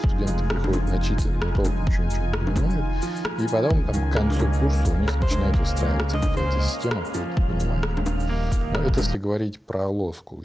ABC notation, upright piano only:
X:1
M:4/4
L:1/16
Q:"Swing 16ths" 1/4=131
K:Fm
V:1 name="Upright piano" clef=bass
z2 A,8 z6 | z4 E,6 F,6- | F,2 E,2 B, D E8 A,2 | B,8 z6 F,2- |
F,2 z6 B,8 |]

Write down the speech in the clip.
Студенты приходят начитанные, но толком еще ничего не понимают. И потом там, к концу курса у них начинает выстраиваться какая-то система, какое-то понимание. Но это если говорить про school.